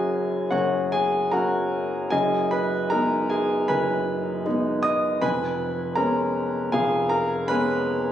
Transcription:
0.00 0.48 F#1 medium
0.00 0.48 F#2 medium
0.00 0.48 F#3 soft
0.00 0.48 C#4 soft
0.00 0.49 F#4 medium
0.00 0.48 G#4 medium
0.00 1.33 A#4 medium
0.00 0.51 F#5 medium
0.00 0.52 G#5 medium
0.00 1.31 A#5 medium
0.51 2.09 F#1 medium
0.51 2.09 F#2 medium
0.51 0.90 F#4 medium
0.51 0.90 C#5 medium
0.51 0.92 F#5 medium
0.92 1.30 G#4 medium
0.92 1.33 G#5 medium
1.31 2.09 F#3 soft
1.31 2.09 C#4 soft
1.31 2.09 F#4 medium
1.31 2.09 A#4 medium
1.31 2.09 F#5 medium
1.31 2.12 A#5 medium
2.10 3.65 F#1 medium
2.10 3.65 F#2 medium
2.10 2.49 G#4 medium
2.10 2.49 D#5 medium
2.10 2.51 G#5 medium
2.51 2.89 B4 medium
2.51 2.91 B5 medium
2.90 3.66 G#3 soft
2.90 3.66 B3 medium
2.90 3.66 D#4 medium
2.90 3.28 A#4 medium
2.90 3.30 A#5 medium
3.30 3.67 G#4 medium
3.30 3.68 G#5 medium
3.68 5.19 F#1 medium
3.68 5.19 F#2 medium
3.68 4.42 B4 medium
3.68 4.42 G#5 medium
3.68 4.46 B5 medium
4.46 5.19 G#3 soft
4.46 5.19 B3 soft
4.46 5.19 D#4 medium
4.83 5.20 D#5 medium
4.83 5.22 D#6 loud
5.22 6.69 F1 medium
5.22 6.69 F2 medium
5.22 5.93 B4 medium
5.22 5.93 G#5 medium
5.22 5.97 B5 loud
5.95 6.69 G#3 medium
5.95 6.69 B3 soft
5.95 6.70 C#4 medium
5.95 6.69 A#4 medium
5.95 6.73 A#5 medium
6.72 8.11 F1 medium
6.72 8.11 F2 medium
6.72 7.09 G#4 medium
6.72 7.09 F5 medium
6.72 7.11 G#5 medium
7.09 7.47 A#4 medium
7.09 7.49 A#5 loud
7.48 8.11 G#3 medium
7.48 8.11 B3 medium
7.48 8.11 C#4 medium
7.48 8.11 B4 medium
7.48 8.11 G#5 medium
7.48 8.11 B5 loud

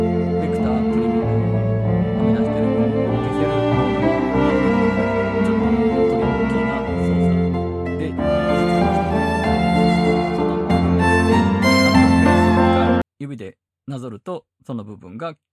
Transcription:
0.00 0.55 F2 soft
0.00 0.15 C3 soft
0.00 0.38 F3 medium
0.00 0.25 A3 soft
0.00 0.25 F4 soft
0.00 0.25 A4 soft
0.00 1.83 A4 medium
0.00 1.24 F5 soft
0.29 0.59 A3 soft
0.39 0.61 G3 medium
0.59 1.20 D2 medium
0.59 0.91 A3 medium
0.90 1.22 A#3 medium
0.90 1.19 F4 soft
0.90 1.19 A4 soft
1.21 1.83 A1 medium
1.21 1.37 A3 medium
1.21 1.85 C#5 soft
1.38 1.53 F3 medium
1.53 1.61 G3 medium
1.53 1.81 E4 soft
1.53 1.81 C#5 soft
1.84 3.05 D2 soft
1.84 2.03 F3 medium
1.84 3.06 A4 medium
1.84 3.73 D5 soft
2.01 2.16 G3 medium
2.15 2.65 A2 soft
2.15 2.34 A3 medium
2.33 2.46 A#3 medium
2.47 2.74 A3 soft
2.47 2.53 A3 medium
2.47 2.75 D4 soft
2.47 2.75 D5 medium
2.63 2.77 C4 medium
2.78 3.08 A3 soft
2.78 2.84 A#3 medium
2.94 3.09 C4 medium
3.09 3.69 A#1 medium
3.09 4.03 D4 medium
3.09 4.31 G4 medium
3.41 3.68 D4 soft
3.41 3.68 D5 medium
3.71 4.32 C2 medium
3.71 5.60 E5 medium
4.02 4.21 E4 medium
4.02 4.31 E4 soft
4.02 4.31 C5 medium
4.20 4.34 C4 medium
4.34 5.55 C2 medium
4.34 4.51 D4 loud
4.34 5.57 A#4 medium
4.50 4.69 C4 medium
4.65 5.15 G2 medium
4.65 4.84 A#3 medium
4.83 4.95 A3 medium
4.96 5.40 G3 medium
4.96 5.24 A#3 soft
4.96 5.24 E4 medium
4.96 5.25 C5 medium
5.27 5.59 A#3 soft
5.39 5.62 A3 medium
5.59 6.21 D2 medium
5.59 5.91 A#3 medium
5.59 6.24 A4 medium
5.59 6.22 F5 medium
5.91 6.00 C4 medium
5.91 6.19 F4 soft
5.91 6.19 A4 soft
6.21 6.85 C2 medium
6.21 6.28 A#3 medium
6.21 6.89 A#4 medium
6.21 6.89 E5 medium
6.39 6.56 A3 medium
6.54 6.85 G3 medium
6.54 6.84 E4 soft
6.54 6.84 A#4 soft
6.86 8.14 F2 soft
6.86 7.51 F3 medium
6.86 7.98 A4 medium
6.86 7.46 F5 soft
7.21 7.73 C3 soft
7.53 7.83 C4 soft
7.53 7.83 F4 soft
7.53 7.83 A4 soft
7.53 7.62 F5 soft
7.86 8.19 C4 soft
7.86 7.94 E5 medium
8.18 8.49 D2 medium
8.18 8.26 D3 medium
8.18 8.83 F3 medium
8.18 8.51 D5 medium
8.48 8.82 F3 medium
8.48 8.78 D4 soft
8.48 8.79 F4 soft
8.48 8.79 A4 soft
8.48 8.83 F5 medium
8.81 9.12 E2 medium
8.81 9.12 G3 medium
8.81 9.44 G3 medium
8.81 9.12 G5 medium
9.12 9.21 A3 medium
9.12 9.41 C#4 soft
9.12 9.41 E4 soft
9.12 9.41 A4 medium
9.12 9.45 A5 medium
9.44 9.74 D2 medium
9.44 10.36 F3 medium
9.44 9.53 A3 medium
9.44 10.38 F5 medium
9.75 10.68 A3 medium
9.75 10.04 D4 soft
9.75 10.04 F4 soft
9.75 10.04 A4 medium
10.06 10.35 D4 medium
10.06 10.35 F4 medium
10.06 10.35 A4 medium
10.38 10.67 D4 soft
10.38 10.67 F4 soft
10.38 10.67 A4 medium
10.68 11.00 F2 medium
10.68 11.03 F3 medium
10.68 11.33 A3 medium
10.68 10.78 F5 medium
11.00 11.31 A3 medium
11.00 11.29 C4 medium
11.00 11.29 F4 medium
11.00 11.30 A4 medium
11.00 11.31 A5 loud
11.32 11.62 G2 medium
11.32 11.94 A#3 medium
11.32 11.40 A#3 medium
11.32 11.40 A#5 medium
11.63 11.91 C4 medium
11.63 11.94 C4 medium
11.63 11.91 E4 medium
11.63 11.92 C5 medium
11.63 11.96 C6 loud
11.94 12.24 F2 medium
11.94 12.86 A3 loud
11.94 12.02 C4 medium
11.94 12.88 A5 loud
12.25 12.53 C4 medium
12.25 12.33 D4 medium
12.25 12.53 F4 medium
12.25 12.54 C5 medium
12.56 12.88 C4 medium
12.56 12.84 C4 medium
12.56 12.84 F4 medium
12.56 12.85 C5 medium
12.86 13.02 A#3 medium
12.86 13.02 C4 medium
12.86 13.02 F4 medium
12.86 13.02 C5 medium

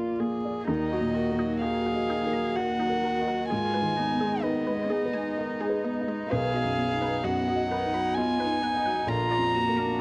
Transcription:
0.00 0.64 A#1 soft
0.00 0.20 A#3 soft
0.00 0.66 A#3 medium
0.00 0.22 F4 soft
0.00 0.69 F4 medium
0.00 0.71 F4 soft
0.00 0.45 D5 soft
0.00 0.70 D5 medium
0.20 0.58 A#3 soft
0.20 0.68 G#4 soft
0.45 0.68 D5 soft
0.66 3.46 D#2 soft
0.66 0.93 D#3 soft
0.66 3.46 A#3 medium
0.66 0.82 D#4 medium
0.66 1.15 D#4 medium
0.66 3.46 F#4 medium
0.66 1.58 D#5 medium
0.66 6.26 D#5 medium
0.91 1.16 F#3 soft
0.91 1.06 F#4 medium
1.01 1.51 A#2 soft
1.14 1.40 D#3 soft
1.14 1.63 F#4 soft
1.32 1.82 A#3 soft
1.39 1.64 F#3 soft
1.39 1.53 D#4 medium
1.61 1.88 D#3 soft
1.61 1.77 F#4 medium
1.61 2.13 F#4 soft
1.61 2.57 G#4 medium
1.61 2.57 F5 medium
1.86 2.11 F#3 soft
1.86 2.01 F#4 medium
1.95 2.45 D#5 soft
2.09 2.35 D#3 soft
2.09 2.24 D#4 medium
2.26 2.76 A#4 soft
2.33 2.59 F#3 soft
2.33 2.47 D#5 medium
2.55 2.83 D#3 soft
2.55 3.50 F#4 medium
2.55 3.47 F#5 medium
2.55 3.07 F#5 soft
2.79 3.06 F#3 soft
2.79 2.94 D#4 medium
2.89 3.39 A#4 soft
3.04 3.29 D#3 soft
3.04 3.18 A#4 medium
3.20 3.51 D#5 soft
3.27 3.51 F#3 soft
3.27 3.41 A#4 medium
3.48 6.28 G#2 soft
3.48 3.77 D#3 soft
3.48 9.08 B3 medium
3.48 9.08 D#4 medium
3.48 3.97 F4 medium
3.48 3.64 G#4 medium
3.48 4.43 G#5 medium
3.74 4.00 G#3 soft
3.74 3.88 B4 medium
3.82 4.31 D#3 soft
3.96 4.23 B3 soft
3.96 4.45 D#4 medium
4.13 4.63 B3 soft
4.21 4.45 G#3 soft
4.21 4.34 G#4 medium
4.42 4.69 D#3 soft
4.42 4.92 B3 soft
4.42 4.94 D#4 soft
4.42 4.58 B4 medium
4.42 5.83 D#5 medium
4.67 4.91 G#3 soft
4.67 4.81 B4 medium
4.75 5.25 D#5 soft
4.90 5.15 B3 medium
4.90 6.32 D#4 medium
4.90 5.04 G#4 medium
5.06 5.56 B4 soft
5.13 5.39 G#3 soft
5.13 5.28 G#5 medium
5.37 5.62 D#3 soft
5.37 5.88 D#5 soft
5.60 5.85 G#3 soft
5.60 5.75 G#4 medium
5.69 6.19 B4 soft
5.84 6.09 B3 medium
5.84 5.98 D#5 medium
6.01 6.32 D#5 soft
6.07 6.29 G#3 soft
6.07 6.22 D#5 medium
6.29 9.05 B1 medium
6.29 6.55 D#3 soft
6.29 7.25 G#4 medium
6.29 6.45 B4 medium
6.29 9.04 D#5 medium
6.29 7.26 F5 medium
6.54 6.79 F#3 medium
6.54 6.69 D#5 medium
6.63 7.13 F#2 soft
6.77 7.02 B3 soft
6.93 7.43 D#4 soft
7.00 7.25 D#4 soft
7.00 7.15 B4 medium
7.23 7.74 F#2 medium
7.23 7.48 B3 soft
7.23 7.70 F#4 medium
7.23 7.38 D#5 medium
7.23 8.16 F#5 medium
7.47 7.72 F#3 soft
7.47 7.62 D#5 medium
7.55 8.04 D#5 soft
7.70 7.95 D#3 medium
7.70 8.19 D#4 medium
7.70 7.85 B4 medium
7.86 8.35 D#4 soft
7.94 8.18 F#3 medium
7.94 8.08 B5 medium
8.15 8.40 B3 medium
8.15 8.62 F4 medium
8.15 8.66 D#5 medium
8.15 9.10 G#5 medium
8.39 8.64 D#4 medium
8.39 8.54 B4 medium
8.46 8.96 D#4 medium
8.62 8.87 B3 medium
8.62 9.09 D#4 medium
8.62 8.77 F#5 medium
8.76 9.07 D#5 medium
8.85 9.08 F#3 medium
8.85 8.99 F#5 medium
9.06 10.01 A#1 medium
9.06 9.33 D3 medium
9.06 10.01 A#3 medium
9.06 9.55 F4 medium
9.06 9.22 A#4 medium
9.06 10.01 D5 medium
9.06 10.01 F5 medium
9.06 10.01 A#5 medium
9.31 9.56 F3 medium
9.31 9.45 D5 medium
9.38 9.88 F2 soft
9.54 9.79 A#3 medium
9.54 10.01 F#4 medium
9.69 10.01 A#3 soft
9.77 10.01 D4 medium
9.77 9.91 A#4 medium

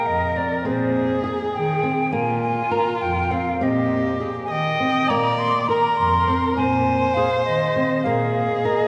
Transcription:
0.00 0.26 A#4 medium
0.00 0.66 A#4 medium
0.06 0.53 F2 medium
0.06 0.38 D#5 medium
0.36 0.61 C4 medium
0.36 0.65 D5 medium
0.65 1.36 A#2 medium
0.65 1.15 C4 medium
0.65 2.14 G#4 medium
0.65 1.21 C5 medium
1.24 1.74 G#4 medium
1.54 2.02 D#3 medium
1.54 2.14 G5 medium
1.83 2.08 C4 medium
2.12 2.84 A#2 medium
2.12 2.63 A#3 medium
2.12 3.61 F4 medium
2.12 2.42 G#5 medium
2.43 2.73 G#5 medium
2.71 3.22 A#4 medium
2.71 3.03 A#5 medium
3.01 3.49 F2 medium
3.01 3.33 G5 medium
3.31 3.56 C4 medium
3.31 3.65 F5 medium
3.61 4.32 A#2 medium
3.61 4.11 C4 medium
3.61 4.47 G4 medium
3.61 4.21 D#5 medium
4.20 4.70 G#4 medium
4.44 4.53 G#5 medium
4.50 4.97 D#3 medium
4.50 5.12 D#5 medium
4.50 5.10 G5 medium
4.80 5.05 C4 medium
5.09 5.80 A#2 medium
5.09 5.60 A#3 medium
5.09 5.69 D5 medium
5.09 5.40 A#5 medium
5.39 5.69 C6 medium
5.68 6.19 A#4 medium
5.68 6.60 A#4 medium
5.68 5.98 A#5 medium
5.97 6.46 F2 medium
5.97 6.56 C6 medium
6.27 6.53 C4 medium
6.56 7.29 A#2 medium
6.56 7.07 C4 medium
6.56 8.06 C5 medium
6.56 7.16 G#5 medium
7.14 7.67 G#4 medium
7.14 7.44 F5 medium
7.45 7.94 D#3 medium
7.45 8.01 D#5 medium
7.76 8.01 C4 medium
8.03 8.77 A#2 medium
8.03 8.56 A#3 medium
8.03 8.87 G#4 medium
8.03 8.32 F5 medium
8.34 8.66 F5 medium
8.65 8.87 A#4 medium
8.65 8.87 D#5 medium

